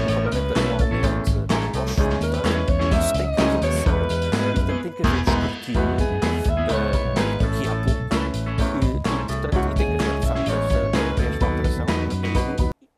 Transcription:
Already playing: A3 C#4 E4 C#5
0.08 A1 A2, closed hi-hat
0.26 A#4
0.32 C#2 B4, closed hi-hat, tambourine
0.55 B1 A3 C#4 E4 A4 B4, snare, clap, closed hi-hat, tambourine
0.62 C#5
0.79 A4, kick, closed hi-hat, tambourine
0.91 A1 C#4 E4 A4
1.03 E2 A3 C#4 E4 C#5, kick, closed hi-hat, tambourine
1.27 G#1, kick, closed hi-hat, tambourine
1.49 A1 G#2 C#4 E4 G#4 A4 E5, snare, clap, closed hi-hat, tambourine
1.62 closed hi-hat
1.73 C2 A2 C#5 A5, closed hi-hat, tambourine
1.87 snare
1.96 C#2 E2 G#3 C#4 D#4 G#4 C#5, kick, closed hi-hat, tambourine
2.03 E4
2.10 snare
2.20 D#2 B4, closed hi-hat, tambourine
2.34 closed hi-hat
2.44 E2 G#3 C#4 E4 G#4 C#5, snare, clap, closed hi-hat, tambourine
2.68 E2 C#5, kick, closed hi-hat
2.79 C#4 E4 G#4, snare
2.91 E2 G#3 C#4 E4 E5, kick, closed hi-hat, tambourine
3.14 C#2 D#5, closed hi-hat, tambourine
3.38 C#2 G#2 G#3 C#4 E4 F#4 G#4, snare, clap, closed hi-hat, tambourine
3.46 G#4
3.50 closed hi-hat
3.62 D#2 B2 C#5, closed hi-hat, tambourine
3.75 snare
3.85 E2 G#3 B3 E4 A4 B4, kick, closed hi-hat
3.93 B4
4.09 E2, closed hi-hat, tambourine
4.22 closed hi-hat
4.32 G#2 G#3 B3 E4 G#4 B4, snare, clap, closed hi-hat, tambourine
4.56 F#2 B5, kick, closed hi-hat
4.69 B3 E4 G#4
5.03 E1 E2 B3 E4 G#4, kick, snare, crash
5.26 E1 G#2 G#3 B3 E4 G#4 E5, kick, snare, crash
5.33 B4
5.74 E2 G#3 B3 E4 F#4 B4, kick, closed hi-hat, tambourine
5.98 G#4, kick, closed hi-hat, tambourine
6.10 F#2
6.21 E2 G#3 B3 E4 G#4 B4, snare, clap, closed hi-hat, tambourine
6.44 D#2, kick, closed hi-hat, tambourine
6.49 E5
6.57 B3 E4 G#4
6.68 C#2 E2 G#3 B3 E4 B4, closed hi-hat, tambourine
6.72 C#5
6.93 G#3 B3 E4 B4, kick, closed hi-hat, tambourine
7.05 B1
7.16 G#1 G#2 G#3 B3 E4 G#4 B4, snare, clap, closed hi-hat, tambourine
7.39 A1 A2 A3 C#4 E4 C#5, kick, closed hi-hat, tambourine
7.44 A4
7.64 A1 A2, closed hi-hat, tambourine
7.88 kick, closed hi-hat, tambourine
8.00 B1
8.11 C#2 A3 C#4 E4 A4 A#4, snare, clap, closed hi-hat, tambourine
8.16 B4
8.34 A1, closed hi-hat, tambourine
8.46 C#4 E4 A4
8.58 E2 A3 C#4 E4 C#5, kick, closed hi-hat, tambourine
8.82 A1 D#5 B5, kick, closed hi-hat, tambourine
8.94 C#2
9.05 B1 G#2 C#4 E4 A4 C#5 A5, snare, clap, closed hi-hat, tambourine
9.28 C2 A2 G#4 E5, closed hi-hat, tambourine
9.51 C#2 E2 G#3 C#4 E4 C#5, kick, closed hi-hat, tambourine
9.56 F#4
9.76 G#4, kick, closed hi-hat, tambourine
9.88 D#2
9.98 C#2 G#3 C#4 E4 G#4 C#5, snare, clap, closed hi-hat, tambourine
10.22 B1 E5, kick, closed hi-hat, tambourine
10.35 C#4 E4 G#4, snare
10.46 A1 E2 G#3 C#4 E4 C#5, closed hi-hat, tambourine
10.70 G#3 C#4 E4 C#5, kick, closed hi-hat, tambourine
10.82 G#1
10.93 C#2 G#2 G#3 C#4 E4 G#4 B4 C#5, snare, clap, closed hi-hat, tambourine
11.17 D2 B2 A4, kick, closed hi-hat, tambourine
11.40 D#2 B2 F#3 B3 D#4 B4, kick, closed hi-hat, tambourine
11.64 kick, closed hi-hat, tambourine
11.77 D#2
11.88 E2 F#3 B3 D#4 F#4 B4, snare, clap, closed hi-hat, tambourine
12.10 F#2, closed hi-hat, tambourine
12.23 D#4 F#4 B4, snare
12.35 B2 F#3 B3 D#4 B4, kick, closed hi-hat, tambourine
12.58 D#2 F#3 B3 D#4 B4, kick, closed hi-hat, tambourine

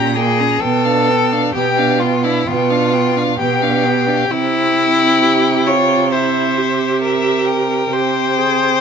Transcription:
Already playing: A#2 C#4 G4 A#5
0.14 A#3 G#4 G5
0.39 C#4 A#5
0.60 B2 B3 A4 G5
0.85 D4 F5
1.09 B3 G5
1.31 D4 F5
1.54 B2 B3 G4 G5
1.77 D4 F5
2.00 B3 F4 G5
2.23 D4 E4 F5
2.47 B2 B3 F4 G5
2.70 D4 F5
2.93 B3 G5
3.16 D4 F5
3.38 B2 B3 G4 G5
3.62 D4 F5
3.84 B3 G5
4.07 D4 F5
4.29 C3 C4 E4 G5
5.21 G4
5.67 F4 C#5
6.12 E4 C5 E5
6.57 G4
7.02 A#4 E5
7.46 G5
7.92 C3 G4 C5
8.38 G#4

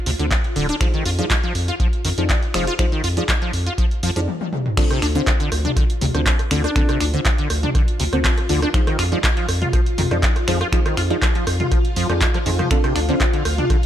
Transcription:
Already playing: F4
0.06 D2 C3, open hi-hat
0.19 D2 D3 C4 D4 F4 C5, closed hi-hat
0.31 kick, clap, closed hi-hat
0.44 closed hi-hat
0.56 D1 D3 C4 D4 F4 A4, open hi-hat
0.69 D4, closed hi-hat
0.81 F3 D#4 F4 G#4 C5, finger snap, kick, closed hi-hat
0.94 D#3, closed hi-hat
1.05 F2 F4, open hi-hat
1.19 F3 D#4 F4 G#4 D5, closed hi-hat
1.30 F3, kick, clap, closed hi-hat
1.43 F3, closed hi-hat
1.55 F2, open hi-hat
1.68 F4, closed hi-hat
1.80 F3, kick, closed hi-hat
1.93 closed hi-hat
2.05 F2 D#3, open hi-hat
2.18 F2 F3 D#4 F4 G#4 D5, closed hi-hat
2.29 kick, clap, closed hi-hat
2.43 closed hi-hat
2.54 F1 F3 D#4 F4 G#4 C5, finger snap, open hi-hat
2.67 F4, closed hi-hat
2.79 F3 D#4 F4 G#4 C5, finger snap, kick, closed hi-hat
2.92 D#3, closed hi-hat
3.04 F2 F4, open hi-hat
3.17 F3 D#4 F4 G#4 D5, closed hi-hat
3.29 F3, kick, clap, closed hi-hat
3.42 F3, closed hi-hat
3.53 F2, open hi-hat
3.67 F4, closed hi-hat
3.78 F3, kick, closed hi-hat
3.91 closed hi-hat
4.03 F2 F3, open hi-hat
4.16 F2 F3 D#4 F4 G#4 D5, closed hi-hat
4.28 high tom
4.41 high tom
4.53 mid tom
4.66 mid tom
4.77 D3 C4 D4 F4 A4, finger snap, kick, closed hi-hat, crash
4.90 C3, cross-stick, closed hi-hat
5.02 D2 D4, finger snap, open hi-hat
5.15 D3 C4 D4 F4 C5, closed hi-hat
5.27 D3, kick, cross-stick, clap, closed hi-hat
5.40 D3, closed hi-hat
5.52 D2, cross-stick, open hi-hat
5.65 D4, closed hi-hat, mid tom
5.76 D3, kick, cross-stick, closed hi-hat
5.90 closed hi-hat
6.01 D2 C3, open hi-hat, mid tom
6.14 D2 D3 C4 D4 F4 C5, cross-stick, closed hi-hat
6.26 kick, clap, closed hi-hat
6.39 cross-stick, closed hi-hat
6.51 D2 D3 C4 D4 F4 A4, finger snap, open hi-hat
6.64 D4, cross-stick, closed hi-hat
6.76 D3 C4 D4 F4 A4, finger snap, kick, closed hi-hat
6.89 C3, cross-stick, closed hi-hat
7.00 D2 D4, finger snap, open hi-hat
7.14 D3 C4 D4 F4 C5, closed hi-hat
7.25 D3, kick, cross-stick, clap, closed hi-hat
7.38 D3, closed hi-hat
7.50 D2, cross-stick, open hi-hat
7.63 D4, closed hi-hat, mid tom
7.75 D3, kick, cross-stick, closed hi-hat
7.88 closed hi-hat
8.00 D2 C3, open hi-hat
8.13 D2 D3 C4 D4 F4 C5, cross-stick, closed hi-hat
8.24 kick, clap, closed hi-hat
8.38 cross-stick, closed hi-hat
8.49 D2 D3 C4 D4 F4 A4, open hi-hat
8.62 D4, cross-stick, closed hi-hat
8.74 F3 D#4 F4 G#4 C5, finger snap, kick, closed hi-hat
8.87 D#3, cross-stick, closed hi-hat
8.99 F2 F4, finger snap, open hi-hat
9.12 F3 D#4 F4 G#4 D5, closed hi-hat
9.24 F3, kick, cross-stick, clap, closed hi-hat
9.37 F3, closed hi-hat
9.48 F2, cross-stick, open hi-hat
9.62 F4, closed hi-hat, mid tom
9.73 F3, kick, cross-stick, closed hi-hat
9.86 closed hi-hat
9.98 F2 D#3, open hi-hat, mid tom
10.11 F2 F3 D#4 F4 G#4 D5, cross-stick, closed hi-hat
10.23 kick, clap, closed hi-hat
10.36 cross-stick, closed hi-hat
10.48 F2 F3 D#4 F4 G#4 C5, finger snap, open hi-hat
10.61 F4, cross-stick, closed hi-hat
10.72 F3 D#4 F4 G#4 C5, finger snap, kick, closed hi-hat
10.86 D#3, cross-stick, closed hi-hat
10.97 F2 F4, finger snap, open hi-hat
11.10 F3 D#4 F4 G#4 D5, closed hi-hat
11.22 F3, kick, cross-stick, clap, closed hi-hat
11.35 F3, closed hi-hat
11.47 F2, cross-stick, open hi-hat
11.60 F4, closed hi-hat, mid tom
11.72 F3, kick, cross-stick, closed hi-hat
11.85 closed hi-hat
11.96 F2 F3, open hi-hat
12.09 F2 F3 D#4 F4 G#4 D5, cross-stick, closed hi-hat
12.21 kick, clap, closed hi-hat
12.34 F3, cross-stick, closed hi-hat
12.46 F2 D#3 D#4 F4 G#4 C5, open hi-hat
12.59 F3, cross-stick, closed hi-hat, mid tom
12.71 D3 C4 D4 F4 A4, finger snap, kick, closed hi-hat
12.84 C3, cross-stick, closed hi-hat
12.96 D2 D4, finger snap, open hi-hat
13.09 D3 C4 D4 F4 C5, closed hi-hat
13.20 D3, kick, cross-stick, clap, closed hi-hat
13.33 D3, closed hi-hat
13.45 D2, cross-stick, open hi-hat
13.58 D4, closed hi-hat, mid tom
13.70 D3, kick, cross-stick, closed hi-hat

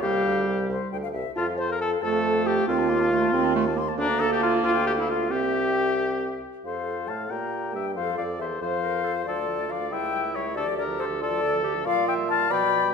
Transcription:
0.01 C2 G3 G4 F5
0.24 D2
0.47 C2
0.69 C2 C5
0.92 D2 G5
1.03 F5
1.13 C2 E5
1.35 F2 F4 A5
1.47 F5
1.57 C5 A5
1.69 A#4 F5
1.79 A4 A5
1.91 F5
2.02 F2 A3 A4 A5
2.13 F5
2.24 A5
2.35 F5
2.46 G4 A5
2.58 F5
2.68 D#2 C4 F4 C6
2.79 A5
2.89 A#3 C6
3.00 A5
3.11 A3 C6
3.22 A5
3.32 D#2 C4 C6
3.44 A5
3.55 A3 C6
3.67 A5
3.76 A#3 C6
3.88 A5
3.97 D2 D4 A#5
4.20 A4
4.31 G4 A5
4.41 F4
4.63 D2 F4 G5
4.86 G4
4.97 E4 F5
5.08 F4
5.30 C2 C4 G4 E5
6.65 F2 F3 A4 C5 F5
7.08 A2 A3 F5 A5
7.29 A#2 A#3 G4 G5 A#5
7.73 G2 G3 E5 G5
7.95 F2 F3 A4 C5 F5
8.17 F2 F3 D5 F5
8.39 E2 E3 C5 E5
8.60 F2 F3 C5 F5
8.83 A#4
9.04 A4
9.26 D2 F3 F4 A4 D5
9.37 A3
9.47 F3
9.59 A3
9.69 F3 D5 F5
9.79 A3
9.91 C#2 G3 E4 E5 G5
10.01 A3
10.12 G3
10.23 A3
10.34 G3 C#5 E5
10.45 A3
10.55 D2 D3 G4 A4 D5
10.66 F3
10.77 D3 A#4 D5
10.88 F3
10.98 D3 A4 C5
11.10 F3
11.20 D3 F4 A4 D5
11.31 F3
11.41 D3 A4
11.52 F3
11.63 D3 G4
11.75 F3
11.85 A#2 F3 F4 D5 F5
11.95 G3
12.06 F3 E5 G5
12.18 G3
12.27 F3 F5 A5
12.38 G3
12.49 B2 F3 D5 G5 B5
12.61 G3
12.72 F3
12.82 G3

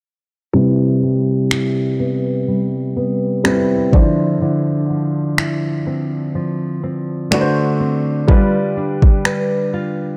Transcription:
0.53 C3 G3 C4 E4 B4
1.03 G3
1.51 E4, finger snap
2.00 B3
2.48 G3
2.97 B3
3.44 G3 C4 E4 B4, finger snap
3.92 D3 F3 D4 E4 C5, kick
4.42 D3 E4
4.90 F3
5.38 E4, finger snap
5.87 C4
6.35 F3
6.83 C4
7.31 D3 A3 D4 F#4 B4, finger snap
7.41 C5
7.80 C4
8.28 G3 D4 F4 B4, kick
8.77 D4
9.02 kick
9.25 B4, finger snap
9.74 F4

